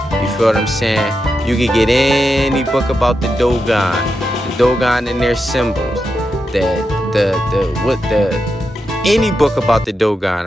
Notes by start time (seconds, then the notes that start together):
Already playing: C2
0.10 G2 D4 G4 B4 D5 B5, kick, closed hi-hat
0.25 cross-stick, high conga
0.39 closed hi-hat
0.54 G2 D4 G4 A4 B4 G5, closed hi-hat, high conga
0.67 kick, closed hi-hat
0.96 D4 G4 D5 E5 C6, closed hi-hat, low conga
1.11 closed hi-hat
1.24 D2 D5 B5, kick, closed hi-hat
1.39 cross-stick
1.53 closed hi-hat, high conga
1.67 D4 G4 B4 C5 A5, closed hi-hat
1.80 kick, closed hi-hat
1.95 D4 G4 B4, cross-stick
2.09 C5 A5, closed hi-hat, low conga
2.24 closed hi-hat
2.37 C2 E4 G4 C5, kick, closed hi-hat
2.52 B4 G5, cross-stick, high conga
2.65 G4 E5, closed hi-hat
2.79 C2 E4 G4 C5, closed hi-hat, high conga
2.94 kick, closed hi-hat
3.09 high conga, low conga
3.22 F4 G4 C5 D5 E5, closed hi-hat, high conga, low conga
3.37 closed hi-hat
3.50 G2, kick, snare
3.65 snare
3.78 snare, high conga
3.92 E4 G4 C5, snare
4.06 kick, snare
4.21 E4 G4 C5, snare
4.34 snare
4.49 snare
4.62 C2 E4 G4 C5, kick, closed hi-hat
4.78 high conga
4.91 closed hi-hat
5.06 C2 E4 G4 B4, closed hi-hat
5.19 E5, kick, closed hi-hat
5.34 C2, cross-stick
5.47 E4 G4 A4, closed hi-hat, low conga
5.59 D5, closed hi-hat
5.76 E4 G4 C5, kick, cross-stick, closed hi-hat
5.92 B4, high conga
6.04 C2 E4 G4 A4, closed hi-hat, high conga
6.15 A4, closed hi-hat, low conga
6.32 C2 G4, kick, closed hi-hat
6.48 cross-stick
6.61 E4 G4 A4, closed hi-hat, low conga
6.68 A4
6.76 A4, closed hi-hat, high conga
6.84 A4
6.89 A1 E4 A4 C#5, kick, closed hi-hat
6.99 A4
7.04 A4, high conga
7.18 closed hi-hat
7.32 A1 E4 A4 C#5, closed hi-hat
7.47 kick, closed hi-hat
7.61 A1, cross-stick
7.75 E4 A4 C#5, closed hi-hat, low conga
7.90 closed hi-hat
8.03 E4 A4 E5, kick, cross-stick, closed hi-hat
8.18 high conga
8.31 A1 E4 A4 B4, closed hi-hat, high conga
8.47 closed hi-hat, low conga
8.60 A1, kick, closed hi-hat
8.75 cross-stick
8.88 E4 A4 C#5, closed hi-hat, low conga
9.04 closed hi-hat, high conga
9.17 A1 F4 A4 B4 D5, kick, closed hi-hat
9.32 high conga
9.46 D5, closed hi-hat
9.60 A1 F4 A4 D5, closed hi-hat
9.74 kick, closed hi-hat